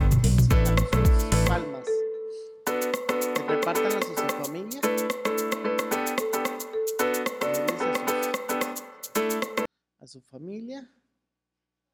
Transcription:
Already playing: fingered electric bass G1
0.11 mid tom, shaker
0.24 fingered electric bass B1, open hi-hat
0.38 mid tom, shaker
0.50 fingered electric bass A1, grand piano A3 D4 E4 A4, marimba B4, kick, shaker
0.66 shaker
0.77 cross-stick, shaker
0.92 fingered electric bass B1, grand piano A3 D4 E4 A4, marimba A4, cross-stick, shaker
1.05 kick, shaker
1.19 shaker
1.31 fingered electric bass A1, grand piano A3 D4 E4 A4, marimba B4, open hi-hat
1.46 cross-stick, shaker
1.87 marimba A4
2.67 grand piano B3 D4 F#4 A4, marimba B4, shaker
2.82 shaker
2.94 cross-stick, shaker
3.09 grand piano B3 D4 F#4 A4, marimba B4, cross-stick, shaker
3.22 shaker
3.36 cross-stick, shaker
3.48 grand piano B3 D4 G4 A4, marimba A4
3.63 cross-stick, shaker
3.75 grand piano B3 D4 G4 A4, marimba A4, shaker
3.90 shaker
4.02 cross-stick, shaker
4.17 grand piano B3 D4 G4 A4, shaker
4.29 cross-stick, shaker
4.44 shaker
4.71 shaker
4.83 grand piano A3 D4 E4 A4, marimba B4, shaker
4.98 shaker
5.10 cross-stick, shaker
5.25 grand piano A3 D4 E4 A4, marimba A4, cross-stick, shaker
5.38 shaker
5.52 cross-stick, shaker
5.64 grand piano A3 D4 E4 A4, marimba B4
5.79 cross-stick, shaker
5.91 grand piano B3 D4 G4 A4, shaker
6.07 shaker
6.18 marimba A4, cross-stick, shaker
6.33 grand piano B3 D4 G4 A4, shaker
6.45 cross-stick, shaker
6.60 shaker
6.73 marimba A4
6.87 shaker
6.99 grand piano B3 D4 F#4 A4, marimba B4, shaker
7.14 shaker
7.26 cross-stick, shaker
7.41 grand piano B3 D4 F#4 A4, marimba D5, cross-stick, shaker
7.54 shaker
7.68 cross-stick, shaker
7.80 grand piano B3 D4 G4 A4, marimba B4
7.95 cross-stick, shaker
8.07 grand piano B3 D4 G4 A4, marimba B4, shaker
8.23 shaker
8.34 cross-stick, shaker
8.49 grand piano B3 D4 G4 A4, shaker
8.61 cross-stick, shaker
8.76 shaker
9.04 shaker
9.15 grand piano A3 D4 E4 A4, marimba A4, shaker
9.30 shaker
9.42 cross-stick, shaker
9.57 grand piano A3 D4 E4 A4, marimba B4, cross-stick, shaker

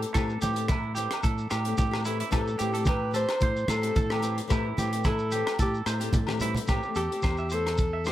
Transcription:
Already playing: alto saxophone A4
0.02 closed hi-hat
0.14 fingered electric bass A2, nylon-string guitar E3 A3 C4 G4, clean electric guitar A4, kick, cross-stick, closed hi-hat, muted conga, low agogo, shekere
0.30 shekere
0.41 fingered electric bass A2, nylon-string guitar E3 A3 C4 G4, clean electric guitar G4, closed hi-hat, muted conga, high conga, shekere
0.54 nylon-string guitar A3 C4 G4, closed hi-hat, shekere
0.68 clean electric guitar E4, kick, cross-stick, closed hi-hat, high conga, low agogo, shekere
0.95 nylon-string guitar E3 A3 C4 G4, clean electric guitar G4, closed hi-hat, muted conga, shekere
1.11 cross-stick, closed hi-hat, low agogo
1.23 fingered electric bass A2, clean electric guitar A4, kick, closed hi-hat, muted conga, shekere
1.38 shekere
1.50 fingered electric bass A2, clean electric guitar G4, cross-stick, closed hi-hat, low agogo, shekere
1.64 nylon-string guitar A3 C4, muted nylon-string guitar stroke, closed hi-hat
1.78 fingered electric bass A2, clean electric guitar G4, kick, closed hi-hat, high conga, low conga, shekere
1.91 nylon-string guitar A3 C4 G4, cross-stick, low agogo
2.05 nylon-string guitar E3 A3 C4 G4, clean electric guitar E4, closed hi-hat, shekere
2.20 clean electric guitar E4, closed hi-hat
2.31 fingered electric bass A2, nylon-string guitar E3 A3 C4 G4, clean electric guitar A4, alto saxophone A4, kick, cross-stick, closed hi-hat, low agogo, shekere
2.48 shekere
2.58 fingered electric bass A2, nylon-string guitar E3 A3 C4 G4, clean electric guitar G4, alto saxophone G4, closed hi-hat, muted conga, shekere
2.73 nylon-string guitar A3 C4 G4, clean electric guitar A4, closed hi-hat, shekere
2.85 clean electric guitar G4, alto saxophone B4, kick, cross-stick, closed hi-hat, high conga, low agogo, shekere
3.11 nylon-string guitar E3 A3 C4 G4, clean electric guitar A4, closed hi-hat, muted conga, shekere
3.16 alto saxophone C5
3.29 cross-stick, closed hi-hat, low agogo
3.41 fingered electric bass A2, clean electric guitar C5, kick, closed hi-hat, muted conga, shekere
3.57 shekere
3.68 fingered electric bass A2, alto saxophone A4, clean electric guitar C5, cross-stick, closed hi-hat, high conga, low agogo, shekere
3.81 nylon-string guitar A3 C4 G4, closed hi-hat
3.96 fingered electric bass A2, clean electric guitar A4, kick, closed hi-hat, high conga, shekere
4.10 nylon-string guitar A3 C4 G4, clean electric guitar G4, cross-stick, low agogo
4.21 nylon-string guitar E3 A3 C4 G4, closed hi-hat, shekere
4.38 closed hi-hat
4.48 fingered electric bass A2, nylon-string guitar E3 A3 C4 G4, clean electric guitar E4, kick, cross-stick, closed hi-hat, muted conga, shekere
4.52 low agogo
4.77 fingered electric bass A2, nylon-string guitar E3 A3 C4 G4, clean electric guitar G4, closed hi-hat, muted conga, high conga, shekere
4.91 nylon-string guitar A3 C4 G4, closed hi-hat, shekere
5.04 clean electric guitar E4, alto saxophone A4, kick, cross-stick, closed hi-hat, high conga, low agogo, shekere
5.19 shekere
5.31 nylon-string guitar E3 A3 C4 G4, clean electric guitar G4, closed hi-hat, muted conga, shekere
5.47 cross-stick, closed hi-hat, low agogo, shekere
5.59 fingered electric bass A2, alto saxophone G4, clean electric guitar A4, kick, closed hi-hat, muted conga, shekere
5.74 shekere
5.86 fingered electric bass A2, clean electric guitar C5, cross-stick, closed hi-hat, low agogo, shekere
6.00 nylon-string guitar A3 C4 G4, closed hi-hat, shekere
6.13 fingered electric bass A2, muted clean electric guitar stroke, kick, closed hi-hat, high conga, low conga, shekere
6.27 nylon-string guitar A3 C4 G4, cross-stick, high conga, low agogo, shekere
6.39 nylon-string guitar E3 A3 C4 G4, clean electric guitar E4, closed hi-hat, low conga, shekere
6.55 muted clean electric guitar stroke, closed hi-hat, low conga, shekere
6.68 fingered electric bass A2, nylon-string guitar E3 A3 C4 G4, clean electric guitar G4, kick, cross-stick, closed hi-hat, low agogo, shekere
6.83 nylon-string guitar C4 G4, shekere
6.88 nylon-string guitar A3
6.95 fingered electric bass E2, alto saxophone G4, clean electric guitar A4, closed hi-hat, shekere
7.11 nylon-string guitar A3 C4 G4, closed hi-hat
7.22 fingered electric bass E2, clean electric guitar C5, kick, cross-stick, closed hi-hat, low agogo, shekere
7.37 clean electric guitar E5, shekere
7.50 nylon-string guitar E3 A3 C4 G4, clean electric guitar C5, closed hi-hat, shekere
7.54 alto saxophone A4
7.66 cross-stick, closed hi-hat, low agogo
7.77 kick, closed hi-hat, shekere
7.93 clean electric guitar E5
8.04 nylon-string guitar E3 A3 C4 G4, alto saxophone G4, clean electric guitar C5, cross-stick, closed hi-hat, low agogo, shekere

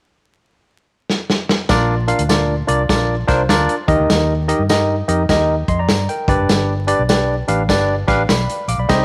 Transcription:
1.10 snare
1.30 snare
1.49 snare
1.69 fingered electric bass A#1, tine electric piano A#2 D4 F4 A#4 D5, kick, snare, closed hi-hat, tambourine
2.07 tine electric piano D4 F4 A#4 F5, closed hi-hat
2.19 fingered electric bass D2, closed hi-hat
2.29 tine electric piano D4 F4 A#4 D5, snare, closed hi-hat, tambourine
2.67 fingered electric bass C2, tine electric piano D4 F4 A#4 D5, closed hi-hat
2.89 fingered electric bass A#1, tine electric piano D4 F4 A#4 D5, kick, snare, closed hi-hat, tambourine
3.27 fingered electric bass C2, tine electric piano D4 F4 A#4 C5, kick, snare, closed hi-hat
3.49 fingered electric bass D2, tine electric piano D4 F4 A#4 D5, snare, closed hi-hat, tambourine
3.69 closed hi-hat
3.88 fingered electric bass D#2, tine electric piano D#3 D#4 G4 A#4 D#5, kick, closed hi-hat
4.00 fingered electric bass D2
4.10 fingered electric bass D#2, snare, closed hi-hat, tambourine
4.48 tine electric piano D#4 G4 A#4 D#5, closed hi-hat
4.59 fingered electric bass G2
4.69 tine electric piano D#4 G4 A#4 D#5, snare, closed hi-hat, tambourine
5.08 fingered electric bass F2, tine electric piano D#4 G4 A#4 D#5, closed hi-hat
5.29 fingered electric bass D#2, tine electric piano D#4 G4 A#4 D#5, kick, snare, closed hi-hat, tambourine
5.68 fingered electric bass F2, tine electric piano D#5 C6, kick, closed hi-hat
5.79 tine electric piano D5 A#5
5.89 fingered electric bass G2, snare, closed hi-hat, tambourine
6.09 tine electric piano A#4 G5, closed hi-hat
6.28 fingered electric bass G1, tine electric piano G2 D4 G4 B4 D5, kick, closed hi-hat
6.39 fingered electric bass F#1
6.49 fingered electric bass G1, snare, closed hi-hat, tambourine
6.87 tine electric piano D4 G4 B4 D5, closed hi-hat
6.99 fingered electric bass B1
7.09 tine electric piano D4 G4 B4 D5, snare, closed hi-hat, tambourine
7.48 fingered electric bass A1, tine electric piano D4 G4 B4 F5, closed hi-hat
7.69 fingered electric bass G1, tine electric piano D4 G4 B4 D5, kick, snare, closed hi-hat, tambourine
8.07 fingered electric bass A1, tine electric piano D4 G4 B4 F5, kick, snare, closed hi-hat
8.29 fingered electric bass B1, tine electric piano D5 B5, snare, closed hi-hat, tambourine
8.49 closed hi-hat
8.68 fingered electric bass A#1, tine electric piano F5 D6, closed hi-hat
8.78 fingered electric bass B1, tine electric piano D5 B5
8.89 fingered electric bass C2, tine electric piano C3 D#4 G4 C5 D#5, kick, snare, closed hi-hat, tambourine

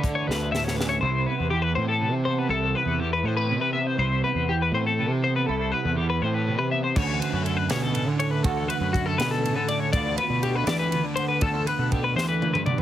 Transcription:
Already playing: clean electric guitar D2 E4, fingered electric bass D3
0.01 clean electric guitar D3, kick, closed hi-hat
0.15 clean electric guitar C#5
0.27 fingered electric bass D2, clean electric guitar A3 B4, snare
0.52 clean electric guitar A2 E5, snare
0.64 clean electric guitar C#5, snare
0.76 clean electric guitar C#4 B4
0.81 snare
0.89 clean electric guitar C#5
1.01 fingered electric bass C2, clean electric guitar C3 E4 C5
1.27 clean electric guitar B3 B4
1.40 fingered electric bass E2
1.50 clean electric guitar E3 G4
1.62 clean electric guitar B4
1.75 fingered electric bass A2, clean electric guitar C4 C5
1.89 clean electric guitar A4
2.01 clean electric guitar C3
2.12 fingered electric bass C3
2.25 clean electric guitar B3 C5
2.39 clean electric guitar B4
2.49 fingered electric bass C2, clean electric guitar C3 E4 A4
2.75 clean electric guitar B3 B4
2.85 fingered electric bass E2
2.99 clean electric guitar E3 G4
3.13 clean electric guitar B4
3.23 fingered electric bass A2, clean electric guitar A3 C5
3.37 clean electric guitar C4 B4
3.51 clean electric guitar C3
3.60 fingered electric bass C3, clean electric guitar B4
3.73 clean electric guitar B3 E5
3.87 clean electric guitar C5
3.98 fingered electric bass C2, clean electric guitar C3 E4 C5
4.24 clean electric guitar B3 B4
4.35 fingered electric bass E2
4.49 clean electric guitar E3 G4
4.62 clean electric guitar B4
4.72 fingered electric bass A2, clean electric guitar C4 C5
4.87 clean electric guitar A4
4.99 clean electric guitar C3
5.09 fingered electric bass C3
5.24 clean electric guitar B3 C5
5.36 clean electric guitar B4
5.46 fingered electric bass C2, clean electric guitar C3 E4 A4
5.72 clean electric guitar B3 B4
5.85 fingered electric bass E2
5.96 clean electric guitar E3 G4
6.10 clean electric guitar B4
6.22 fingered electric bass A2, clean electric guitar C4 C5
6.34 clean electric guitar B4
6.48 clean electric guitar C3
6.59 fingered electric bass C3, clean electric guitar B4
6.71 clean electric guitar B3 E5
6.84 clean electric guitar C5
6.96 fingered electric bass D2, clean electric guitar D2 D3 A3 C#4 F#4 C#5, kick, crash
7.20 clean electric guitar A3 B4, ride
7.33 fingered electric bass F#2
7.44 clean electric guitar D3 A4, ride
7.57 clean electric guitar B4
7.70 fingered electric bass B2, clean electric guitar C#4 C#5, snare, ride
7.83 clean electric guitar A4
7.94 clean electric guitar A2, ride
8.08 fingered electric bass D3
8.19 clean electric guitar A3 C#5, ride
8.31 clean electric guitar B4
8.43 clean electric guitar D2 F#4 A4, fingered electric bass D2, kick, ride
8.68 clean electric guitar A3 B4, ride
8.80 fingered electric bass F#2
8.93 clean electric guitar D3 F#4, kick, ride
9.06 clean electric guitar A4
9.18 fingered electric bass B2, clean electric guitar C#4 B4, snare, ride
9.31 clean electric guitar A4
9.43 clean electric guitar A2, ride
9.56 fingered electric bass D3, clean electric guitar A4
9.68 clean electric guitar A3 D5, ride
9.80 clean electric guitar C#5
9.93 clean electric guitar D2 D3 B3 F4 D5, fingered electric bass D2, kick, ride
10.18 clean electric guitar B3 B4, ride
10.29 fingered electric bass B2
10.43 clean electric guitar D3 G4, ride
10.55 clean electric guitar B4
10.67 fingered electric bass E3, clean electric guitar D5, snare, ride
10.79 clean electric guitar B4
10.92 clean electric guitar D2, ride
11.05 fingered electric bass D3
11.16 clean electric guitar B3 C5, ride
11.28 clean electric guitar B4
11.41 fingered electric bass D2, clean electric guitar D2 D4 A4, kick, ride
11.54 clean electric guitar F4
11.67 clean electric guitar B3 B4, ride
11.78 fingered electric bass B2
11.91 clean electric guitar D3 G4, kick, ride
12.04 clean electric guitar B4
12.15 fingered electric bass E3, clean electric guitar C5, snare
12.29 clean electric guitar B4
12.42 clean electric guitar D2, high tom
12.53 fingered electric bass G2, clean electric guitar B4, mid tom
12.66 clean electric guitar B3 D5, mid tom
12.78 floor tom

